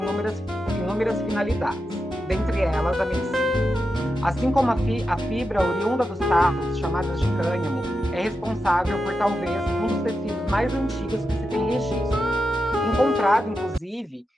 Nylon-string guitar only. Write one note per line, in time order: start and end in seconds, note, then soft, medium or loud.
0.00 0.65 F#2 medium
0.00 0.64 A#3 medium
0.00 0.64 D#4 medium
0.00 0.64 G#4 medium
0.66 1.47 A#2 soft
0.66 1.04 G#3 soft
0.66 1.05 C#4 soft
0.66 1.05 D#4 medium
1.08 1.25 G#3 soft
1.08 1.25 C#4 soft
1.08 1.26 D#4 medium
1.29 1.87 G#3 medium
1.29 1.87 C#4 medium
1.29 1.87 D#4 medium
1.49 2.29 F3 medium
1.90 2.16 G#3 medium
1.90 2.17 C#4 soft
1.90 2.17 D#4 soft
2.29 3.10 C3 soft
2.29 2.85 F#3 medium
2.29 2.85 B3 soft
2.29 2.86 E4 soft
3.12 3.51 C3 medium
3.12 3.50 F#3 medium
3.12 3.50 B3 medium
3.12 3.51 E4 medium
3.53 3.91 F#3 soft
3.53 3.91 A3 medium
3.53 3.91 C4 medium
3.95 4.74 C#3 soft
3.95 4.21 F3 soft
3.95 4.21 C4 medium
3.95 4.22 D#4 medium
4.36 4.53 F3 soft
4.36 4.53 C4 soft
4.36 4.53 D#4 medium
4.56 5.14 F3 medium
4.56 5.14 C4 medium
4.56 5.15 D#4 medium
4.76 5.56 G#2 medium
5.17 5.43 F3 medium
5.17 5.44 C4 soft
5.17 5.44 D#4 medium
5.58 6.38 F#3 soft
5.58 6.16 A#3 soft
5.58 6.17 F4 soft
5.58 6.17 G#4 medium
6.19 6.37 A#3 medium
6.19 6.37 F4 medium
6.19 6.37 G#4 medium
6.40 7.20 C#3 medium
6.40 6.78 A#3 medium
6.40 6.78 F4 medium
6.40 6.78 G#4 medium
6.82 7.19 A#3 medium
6.82 7.19 F4 soft
6.82 7.19 G#4 medium
7.22 8.01 G#2 soft
7.22 7.79 F#3 medium
7.22 7.80 C4 soft
7.22 7.80 F4 medium
7.82 8.41 F#3 soft
7.82 8.41 C4 medium
7.82 8.41 F4 medium
8.04 8.83 D#3 soft
8.44 8.82 F#3 medium
8.44 8.82 C4 medium
8.44 8.83 F4 soft
8.85 9.65 A#2 soft
8.85 9.23 G#3 soft
8.85 9.23 C#4 medium
8.85 9.23 D#4 soft
9.25 9.66 G#3 medium
9.25 9.66 C#4 soft
9.25 9.67 D#4 medium
9.67 10.47 F3 medium
9.87 10.45 G#3 medium
9.87 10.45 C#4 medium
9.87 10.46 D#4 medium
10.47 11.27 A#2 soft
10.47 10.86 E3 medium
10.47 10.86 A#3 soft
10.47 10.86 D#4 soft
10.89 11.30 E3 medium
10.89 11.30 A#3 medium
10.89 11.30 D#4 soft
11.30 11.69 A#2 medium
11.51 11.88 B3 medium
11.51 11.89 E4 medium
11.51 11.89 A4 medium
11.91 12.49 A#3 medium
11.91 12.49 D#4 medium
11.91 12.49 G#4 medium
12.11 12.91 B2 soft
12.73 12.90 A#3 medium
12.73 12.90 D#4 medium
12.73 12.91 G#4 medium
12.92 13.73 F#2 medium
12.92 13.31 A#3 medium
12.92 13.31 D#4 medium
12.92 13.31 G#4 medium
13.33 13.60 A#3 soft
13.33 13.60 D#4 soft
13.33 13.60 G#4 medium
13.74 13.78 A#2 medium
13.74 13.78 G#3 soft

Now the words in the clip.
inúmeras, inúmeras finalidades, dentre elas a medicina. Assim como a, fi, a fibra oriunda dos talos, chamadas de cânhamo, é responsável por talvez um dos tecidos mais antigos que se tem registro, encontrado, inclusive,